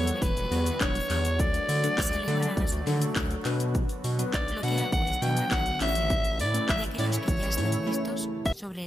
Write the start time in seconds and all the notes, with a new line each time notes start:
Already playing: E2 E3 G3 B3 F#4 A4 C#5
0.07 closed hi-hat, shaker
0.22 E1 B4, kick, shaker
0.36 E1, closed hi-hat, shaker
0.51 E2 E3 G3 B3 F#4, open hi-hat, shaker
0.66 closed hi-hat, shaker
0.81 E1 E3 G3 B3 D4 C#5, kick, clap, shaker
0.95 closed hi-hat, shaker
1.10 E2, clap, open hi-hat, shaker
1.25 closed hi-hat, shaker
1.39 D2 D3 F#3 A3 D4 A4 D5, kick, shaker
1.54 closed hi-hat, shaker
1.69 D3, open hi-hat, shaker
1.83 F#3 A3 D4 A4, closed hi-hat, shaker
1.98 D2, kick, clap, shaker
2.13 closed hi-hat, shaker
2.27 D3 F#3 A3 D4 A4, open hi-hat, shaker
2.43 closed hi-hat, shaker
2.57 D2, kick, shaker
2.72 D2, closed hi-hat, shaker
2.87 D3 F#3 A3 D4 A4, open hi-hat, shaker
3.02 closed hi-hat, shaker
3.16 D2 F#3 A3 D4 A4, kick, clap, shaker
3.31 closed hi-hat, shaker
3.45 B2 D3 F#3 B3 D4 B4, clap, open hi-hat, shaker
3.60 closed hi-hat, shaker
3.75 kick, shaker
3.89 closed hi-hat, shaker
4.04 B2, open hi-hat, shaker
4.19 F#3 B3 D4 B4, closed hi-hat, shaker
4.34 B1 D5, kick, clap, shaker
4.48 closed hi-hat, shaker
4.63 B2 F#3 B3 D4 B4 F#5, open hi-hat, shaker
4.78 closed hi-hat, shaker
4.92 B1 F#5, kick, shaker
5.07 B1, closed hi-hat, shaker
5.22 B2 F#3 B3 D4 B4 G5, open hi-hat, shaker
5.37 closed hi-hat, shaker
5.51 B1 F#3 B3 D4 F#4 F#5, kick, clap, shaker
5.66 closed hi-hat, shaker
5.80 A1 C#3 E3 A3 C#4 E4 C#5 E5, clap, open hi-hat, shaker
5.95 closed hi-hat, shaker
6.10 kick, shaker
6.24 closed hi-hat, shaker
6.40 A2 D5, open hi-hat, shaker
6.54 A3 C#4 E4 B4, closed hi-hat, shaker
6.69 A1 E5, kick, clap, shaker
6.84 closed hi-hat, shaker
6.98 A2 A3 C#4 E4 C#5 D5, open hi-hat, shaker
7.13 C#5, closed hi-hat, shaker
7.28 A1, kick, shaker
7.43 A1, closed hi-hat, shaker
7.57 A2 A3 C#4 E4 C#5, open hi-hat, shaker
7.72 closed hi-hat, shaker
7.87 A3 C#4 E4 C#5
8.45 E1 E3 G3 B3 E4 F#4 B4 E5, kick, shaker